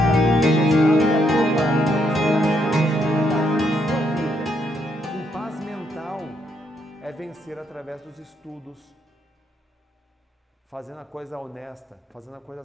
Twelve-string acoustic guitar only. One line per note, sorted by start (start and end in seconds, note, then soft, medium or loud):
0.00 0.42 F3 medium
0.00 0.70 A#3 medium
0.00 0.13 D#4 soft
0.00 0.42 G4 medium
0.14 1.00 D#4 soft
0.42 2.71 D#3 medium
0.42 1.27 G#4 medium
0.71 1.56 A#3 medium
1.00 1.85 C4 medium
1.29 2.14 G#4 medium
1.58 3.00 A#3 medium
1.87 2.42 C4 soft
2.15 2.72 G#4 medium
2.43 3.29 C4 soft
2.72 5.03 D#3 medium
2.72 3.58 G#4 medium
3.01 3.87 A#3 medium
3.30 4.16 C4 medium
3.59 4.45 G#4 medium
3.88 5.03 A#3 medium
4.17 4.73 C4 soft
4.46 5.03 G#4 medium
4.75 5.09 C4 soft
5.03 5.31 B3 medium
5.03 5.90 G4 medium
5.33 6.18 B3 medium
5.61 6.47 D4 medium
5.90 6.77 G4 medium
6.19 7.34 B3 medium
6.48 7.05 D4 soft
6.77 7.35 G4 medium
7.06 7.40 D4 soft
7.35 7.63 C4 medium
7.35 8.20 G4 medium
7.63 8.49 C4 medium
7.92 8.78 D#4 medium
8.21 9.06 G4 medium
8.50 10.21 C4 medium
8.79 9.35 D#4 soft
9.07 10.20 G4 medium
9.35 10.20 D#4 soft